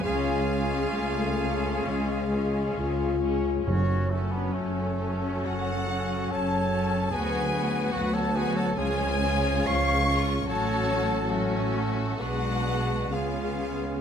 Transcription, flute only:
X:1
M:4/4
L:1/16
Q:1/4=67
K:F#m
V:1 name="Flute"
G12- G2 z2 | F2 C D C4 A4 c4 | B4 B c B c c4 ^e3 z | c4 C4 B4 G4 |]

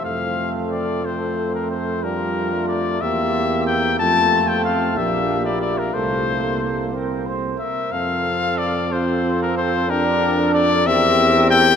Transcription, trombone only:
X:1
M:6/8
L:1/16
Q:3/8=61
K:F
V:1 name="Trombone"
A,6 A,6 | G,3 A,3 B,6 | A,6 B,6 | A,3 B,3 C4 z2 |
C6 C6 | D6 C6 |]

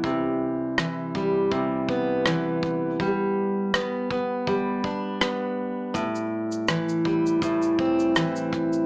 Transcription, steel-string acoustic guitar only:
X:1
M:4/4
L:1/8
Q:"Swing 16ths" 1/4=81
K:C
V:1 name="Steel-string acoustic guitar" clef=bass
C,2 E, G, C, B, E,2 | G,2 B, B, G, D B,2 | A,,2 E, G, A,, C E,2 |]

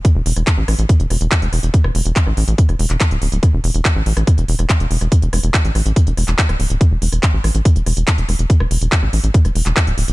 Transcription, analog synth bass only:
X:1
M:4/4
L:1/16
Q:1/4=142
K:none
V:1 name="Analog synth bass" clef=bass
z E,,, E,,, E,,, z A,,, A,,, A,,, z E,,, E,,, E,,, z E,,, E,,, E,,, | z E,,, E,,, E,,, z A,,, A,,, A,,, z E,,, E,,, E,,, z D,,, D,,, D,,, | z E,,, E,,, E,,, z A,,, A,,, A,,, z E,,, E,,, E,,, z E,,, E,,, E,,, | z E,,, E,,, E,,, z A,,, A,,, A,,, z E,,, E,,, E,,, z D,,, D,,, D,,, |
z E,,, E,,, E,,, z A,,, A,,, A,,, z E,,, E,,, E,,, z E,,, E,,, E,,, | z E,,, E,,, E,,, z A,,, A,,, A,,, z E,,, E,,, E,,, z D,,, D,,, D,,, |]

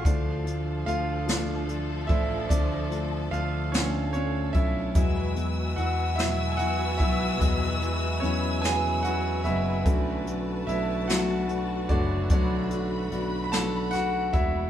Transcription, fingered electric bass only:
X:1
M:6/8
L:1/8
Q:3/8=49
K:Dlyd
V:1 name="Fingered electric bass" clef=bass
D,,2 D,,3 A,,, | D,,2 D,,3 B,,, | E,,2 E,,3 B,,, | E,,2 E,,3 F,,, |
B,,,2 B,,,3 F,,, | B,,,2 B,,,3 E,,, |]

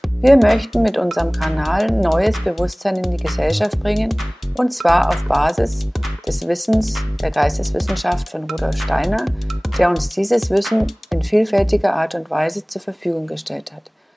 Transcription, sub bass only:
X:1
M:4/4
L:1/16
Q:"Swing 16ths" 1/4=130
K:Abmix
V:1 name="Sub bass" clef=bass
B,,,3 E,, B,,, z A,,, z3 B,,,4 A,,, z | B,,,3 E,, B,,, z A,,, z3 B,,,3 A,,, A,, z | A,,,3 D,, A,,, z G,,, z3 A,,,4 G,,, z | A,,,3 D,, A,,, z G,,, z3 A,,,4 G,,, z |
A,,,3 D,, A,,, z G,,, z3 A,,,4 G,,, z | A,,,3 D,, A,,, z G,,, z6 G,,, z2 | B,,, z3 B,,,2 z8 z2 |]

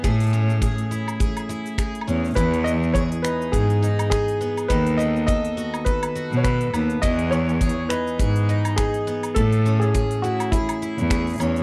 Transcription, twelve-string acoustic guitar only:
X:1
M:4/4
L:1/8
Q:"Swing 16ths" 1/4=103
K:E
V:1 name="Twelve-string acoustic guitar"
[A,G] C G E G E G C | [E,G] B, G D G D G B, | [D,A] B, A F A F A B, | [E,G] B, G D G D G B, |
A, C G E G E G C |]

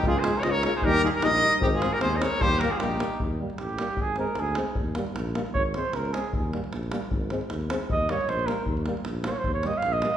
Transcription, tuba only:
X:1
M:2/4
L:1/8
Q:"Swing 16ths" 1/4=153
K:Ebmix
V:1 name="Tuba" clef=bass
D,,2 D,,2 | E,,2 B,,,2 | A,,,2 E,,2 | E,,2 B,,,2 |
E,,2 =A,,,2 | A,,,2 =D,,2 | E,,2 B,,,2 | A,,,2 D,,2 |
E,,2 B,,,2 | A,,,2 E,,2 | E,,2 B,,,2 | E,,2 B,,,2 |
E,,2 B,,,2 |]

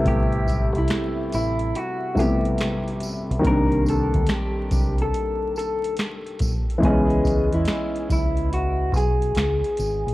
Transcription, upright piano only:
X:1
M:4/4
L:1/8
Q:"Swing 16ths" 1/4=71
K:Ador
V:1 name="Upright piano"
[C,G,A,B,E]4- [C,G,A,B,E] [C,G,A,B,E]3 | [_E,G,_B,CD]8 | [E,^G,B,^C^d]8 |]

